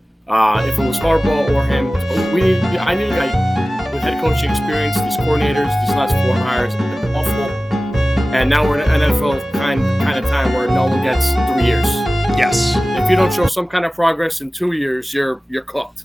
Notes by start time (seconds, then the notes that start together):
0.55 C#2 C#5, darbuka dum
0.68 darbuka tek
0.77 G#3 C#4 F4 G#4 F5
0.93 F5
1.01 G#1 C#5, darbuka tek
1.23 G#3 C#4 F4 G#4 D5, darbuka tek
1.37 darbuka tek
1.48 C#2 C#5, darbuka dum
1.60 darbuka tek
1.69 G#3 C#4 F4 G#4 B4, darbuka tek
1.93 F2 C#5, darbuka tek
2.16 G#3 C#4 F4 G#4, darbuka tek
2.30 darbuka tek
2.40 F#2 C#5, darbuka dum
2.54 darbuka tek
2.62 A3 C#4 F#4 A4 F5, darbuka tek
2.74 F5 F#5
2.88 C#2 C#5, darbuka tek
3.10 A3 C#4 F#4 A4 F5, darbuka tek
3.23 darbuka tek
3.33 F#2 F#5, darbuka dum
3.56 A3 C#4 F#4 A4 G#5, darbuka tek
3.68 A5, darbuka tek
3.79 C#2 F5, darbuka tek
3.86 D5
3.93 F5
4.02 A3 C#4 F#4 A4 F#5, darbuka tek
4.25 C#2 F5, darbuka dum
4.39 darbuka tek
4.48 G#3 C#4 F4 G#4 G#5, darbuka tek
4.61 G#5
4.72 G#1 F5, darbuka tek
4.95 G#3 C#4 F4 G#4 F#5, darbuka tek
5.08 darbuka tek
5.18 C#2 F5, darbuka dum
5.31 darbuka tek
5.41 G#3 C#4 F4 G#4 G#5, darbuka tek
5.54 F#5 G#5
5.59 G#5
5.64 G#1 F#5, darbuka tek
5.87 G#3 C#4 F4 G#4 G#5, darbuka tek
5.99 darbuka tek
6.10 F#2 C#5, darbuka dum
6.33 A3 C#4 F#4 A4 F5, darbuka tek
6.48 F5
6.57 G#2 C#5, darbuka tek
6.72 C#5
6.79 A3 C#4 F#4 A4, darbuka tek
6.97 D5
7.03 C#2 C#5, darbuka dum
7.14 darbuka tek
7.25 G#3 C#4 F4 G#4, darbuka tek
7.48 G#1, darbuka tek
7.61 darbuka tek
7.71 G#3 C#4 F4 G#4, darbuka tek
7.83 darbuka tek
7.94 C#2 C#5, darbuka dum
8.06 darbuka tek
8.16 G#3 C#4 F4 G#4 F5, darbuka tek
8.28 F5
8.40 G#1 C#5, darbuka tek
8.62 G#3 C#4 F4 G#4 D5, darbuka tek
8.85 C#2 C#5, darbuka dum
8.99 darbuka tek
9.08 G#3 C#4 F4 G#4 B4, darbuka tek
9.30 F2 C#5, darbuka tek
9.53 G#3 C#4 F4 G#4 C#5, darbuka tek
9.67 darbuka tek
9.76 F#2 C#5, darbuka dum
9.90 darbuka tek
9.99 A3 C#4 F#4 A4 F5, darbuka tek
10.13 F5
10.22 C#2 C#5, darbuka tek
10.44 A3 C#4 F#4 A4 F5, darbuka tek
10.67 F#2 F#4 F#5, darbuka dum
10.81 darbuka tek
10.89 A3 C#4 F#4 G#4 A4 G#5, darbuka tek
11.02 A4 A5
11.13 C#2 F4 F5, darbuka tek
11.34 A3 C#4 F#4 F#5, darbuka tek
11.39 A4
11.50 darbuka tek
11.58 C#2 F4 F5, darbuka dum
11.73 darbuka tek
11.83 G#3 C#4 F4 G#4 G#5, darbuka tek
11.92 G#4 G#5
12.05 G#1 F4 F5, darbuka tek
12.23 G#4 G#5
12.28 G#3 C#4 F4 F#4 G#4 F#5, darbuka tek
12.41 darbuka tek
12.50 C#2 F4 F5, darbuka dum
12.64 darbuka tek
12.74 G#3 C#4 F4 G#4 G#5, darbuka tek
12.85 G#4 G#5
12.94 G#1 F#4 F#5, darbuka tek
13.19 G#3 C#4 F4 G#4 G#5, darbuka tek
13.26 A4 A5
13.32 G#4 G#5, darbuka tek
13.42 F#2 C#4 C#5, darbuka dum